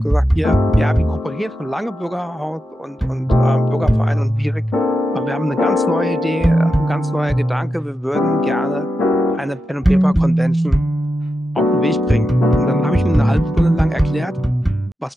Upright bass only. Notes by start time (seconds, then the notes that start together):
0.10 C2
0.30 E2
0.53 G2
0.74 A2
0.96 D#2
3.01 C3
3.31 B2
3.88 A2
6.44 E3
6.73 D3
7.29 B2
9.86 F#3
10.16 E3
10.72 D3
12.09 A2
12.29 B2
12.53 C#3
12.74 D3
12.94 F#2
13.14 A2
13.37 D3
13.57 E3
13.79 D#3
13.99 D3
14.22 C3
14.44 B2
14.65 G2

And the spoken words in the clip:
gesagt, hier, ja, wir kooperieren schon lange Bürgerhaus und, und äh, Bürgerverein und Virik. Aber wir haben eine ganz neue Idee, ein ganz neuer Gedanke. Wir würden gerne eine Pen and Paper Convention auf den Weg bringen. Und dann habe ich ihm eine halbe Stunde lang erklärt, was